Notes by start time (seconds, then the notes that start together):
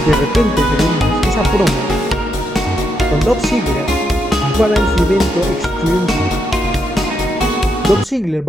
Already playing: F#3 C#4 G#4 A#4
0.13 F#1 A#3 F#4 A#4 B4, closed hi-hat
0.35 G#1 G#3 B3 D#4 G#4 C#5, kick, closed hi-hat
0.57 G#1 B3 D#4 G#4 B4, closed hi-hat
0.68 G#1
0.79 G#1 B3 D#4 G#4, snare, closed hi-hat
1.01 G#2 B3 D#4 G#4, kick, closed hi-hat
1.23 F#1 F#3 A#3 C#4 F#4 G#4 A#4, kick, closed hi-hat
1.45 F#1 A#3 F#4 A#4, kick, closed hi-hat
1.67 F#1 A#3 F#4 G#4, snare, clap, closed hi-hat
1.89 F#1 A#3 F#4 G#4, open hi-hat
2.11 F#1 A#3 D#4 F#4 A#4, kick, closed hi-hat
2.33 F#1 A#3 D#4 F#4, closed hi-hat
2.55 F#1 A#3 D#4 F#4, snare, closed hi-hat
2.67 F#2
2.77 F#1 A#3 D#4 F#4, closed hi-hat
3.00 A#3 D#4 F4 F#4, kick, closed hi-hat
3.11 F#1
3.21 F#1 A#3 D#4 F#4, kick, closed hi-hat
3.44 F#1 A#3 D#4 F#4, snare, closed hi-hat
3.66 B1 A#3 D#4 F#4, closed hi-hat
3.88 C#2 G#3 C#4 F4, closed hi-hat
4.10 C#2 G#3 C#4 F4, kick, closed hi-hat
4.32 C#2 G#3 C#4 F4 G#4, snare, closed hi-hat
4.43 C#3
4.54 C#2 G#3 C#4 F4, closed hi-hat
4.76 G#3 C#4 F4 A#4, kick, closed hi-hat
4.87 C#2
4.98 C#2 G#3 C#4 D#4, kick, closed hi-hat
5.20 C#2 G#3 C#4 F4, snare, closed hi-hat
5.42 F1 G#3 C#4 F4, closed hi-hat
5.64 F#1 A#3 D#4 F#4 A#4, kick, closed hi-hat
5.86 F#1 A#3 D#4 F#4, closed hi-hat
6.08 F#1 A#3 D#4 F#4, snare, closed hi-hat
6.19 F#2
6.30 F#1 A#3 D#4 F#4, closed hi-hat
6.52 A#3 D#4 F4 F#4, kick, closed hi-hat
6.63 F#1
6.74 F#1 A#3 D#4 F4, kick, closed hi-hat
6.97 F#1 A#3 D#4 F#4, snare, closed hi-hat
7.04 F4
7.10 D#4
7.19 F#1 A#3 D#4 F#4, closed hi-hat
7.41 G#1 A#3 B3 F#4 G#4, closed hi-hat
7.63 G#1 A#3 B3 G#4, kick, closed hi-hat
7.85 G#1 A#3 B3 F#4 G#4, snare, closed hi-hat
7.96 G#2